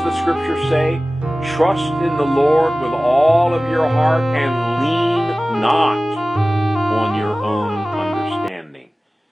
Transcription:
0.00 1.25 F2 soft
0.00 2.09 F3 soft
0.00 0.31 C4 soft
0.00 1.51 D#4 soft
0.00 0.37 G4 medium
0.04 0.53 A#3 soft
0.32 0.91 C4 soft
0.32 0.91 G#4 medium
0.62 1.25 C3 soft
0.92 1.25 C4 soft
1.21 3.94 D#2 soft
1.21 3.40 F4 soft
1.52 5.42 D#4 soft
1.81 2.39 C#4 soft
2.12 2.62 C4 soft
2.40 2.97 C#4 soft
2.69 3.19 C4 soft
2.98 3.57 C#4 soft
3.28 3.89 A#2 soft
3.45 4.39 C4 soft
3.58 6.39 C#4 soft
3.90 6.39 A#2 soft
4.38 5.19 F4 medium
4.77 8.48 G#3 soft
5.17 5.40 G4 medium
5.39 5.56 A#4 medium
5.54 7.91 D#4 soft
5.54 7.91 F4 soft
5.54 6.15 G#4 medium
6.17 6.39 F4 soft
6.35 8.48 G#2 soft
6.35 6.77 G4 medium
6.76 7.13 F4 medium
7.11 8.48 A#3 soft
7.11 7.25 G4 soft
7.24 7.35 G#4 soft
7.34 7.42 A#4 soft
7.41 7.50 C5 soft
7.48 7.57 C#5 soft
7.55 7.64 C5 soft
7.63 7.71 A#4 soft
7.69 7.78 G#4 soft
7.76 7.87 G4 soft
7.86 7.94 F4 soft
7.92 8.48 D#4 soft
7.92 8.15 D#4 medium
7.92 8.48 F4 soft
8.13 8.30 G4 medium
8.31 8.48 F4 medium

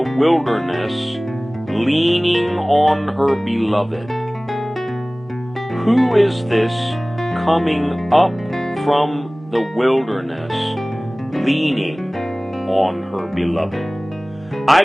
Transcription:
0.00 0.86 D#3 soft
0.00 0.85 A#3 soft
0.00 0.31 D4 soft
0.05 0.45 C3 medium
0.05 0.46 G4 medium
0.32 0.85 D4 soft
0.46 0.72 C3 medium
0.46 0.73 F4 medium
0.73 0.86 A#2 medium
0.73 2.34 F#4 medium
0.87 1.53 A2 medium
0.87 1.66 C4 soft
0.87 1.13 E4 soft
1.15 1.66 E4 soft
1.27 1.54 B2 medium
1.54 1.67 A2 medium
1.67 2.06 G#2 medium
1.67 2.47 D#3 soft
1.67 2.47 C4 soft
1.67 2.07 D#4 soft
2.07 2.46 G#2 medium
2.07 2.47 D#4 soft
2.35 3.15 A#4 medium
2.47 2.86 G2 medium
2.47 4.07 G3 soft
2.47 2.74 A#3 soft
2.47 4.08 D4 soft
2.75 4.07 A#3 soft
2.88 3.27 G2 medium
2.88 3.28 D5 medium
3.28 3.68 G2 medium
3.28 4.09 A#4 medium
3.68 3.95 A2 medium
3.94 4.08 A#2 medium
4.08 4.47 B2 medium
4.08 4.48 A4 medium
4.35 5.68 A3 soft
4.48 4.87 B2 medium
4.48 4.76 G#4 medium
4.76 5.56 F#4 medium
4.88 5.28 B2 medium
5.30 5.68 B2 medium
5.56 5.96 G4 loud
5.70 6.10 A#2 medium
5.70 7.31 F3 soft
5.70 7.29 A3 soft
5.70 6.11 C4 soft
5.97 6.51 A4 medium
6.11 6.49 A#2 medium
6.11 6.77 C4 soft
6.50 6.89 A#2 medium
6.50 7.17 F4 medium
6.78 6.91 C4 soft
6.90 7.30 A#2 medium
6.90 7.18 D#4 medium
7.18 8.51 F4 medium
7.31 7.69 F2 medium
7.31 8.09 F3 soft
7.31 7.57 G#3 soft
7.31 7.70 D#4 soft
7.58 7.97 G#3 soft
7.70 8.10 F2 medium
7.70 8.09 D#4 soft
7.98 8.11 G#3 soft
8.11 8.49 A#2 medium
8.11 8.89 F3 soft
8.11 8.37 G#3 soft
8.11 8.92 C4 soft
8.39 8.91 G#3 soft
8.50 8.77 C3 medium
8.50 8.76 F4 medium
8.77 8.91 D3 medium
8.77 9.55 G4 medium
8.91 10.50 D#3 medium
8.91 9.96 A#3 soft
8.91 10.50 D4 soft
9.55 10.49 A#4 medium
9.97 10.49 A#3 medium
10.11 10.37 C3 medium
10.37 10.51 A#2 medium
10.50 11.29 A2 medium
10.50 11.31 D#3 soft
10.50 11.34 C4 soft
10.50 11.31 D#4 soft
10.50 10.77 A4 medium
10.77 11.31 G4 medium
10.92 11.18 A#2 medium
11.19 11.32 C3 medium
11.32 12.10 D3 medium
11.32 11.71 F#3 medium
11.32 12.11 C4 medium
11.32 12.11 D#4 medium
11.32 12.12 F#4 medium
11.72 11.98 D#3 medium
11.98 12.11 F#3 medium
12.13 13.32 G2 medium
12.13 13.17 G3 medium
12.13 13.71 A#3 soft
12.13 12.52 C4 soft
12.13 13.73 F4 soft
12.53 13.72 C4 medium
13.19 13.70 G3 medium
13.33 13.58 F2 medium
13.59 13.71 G2 medium
13.71 14.50 G#2 medium
13.71 14.76 D#3 medium
13.71 14.51 B3 medium
13.71 14.11 D#4 medium
13.71 14.51 F#4 medium
14.12 14.52 D#4 medium
14.51 14.76 C#3 medium
14.51 14.76 G#3 soft
14.51 14.76 G#4 soft
14.51 14.76 B4 soft

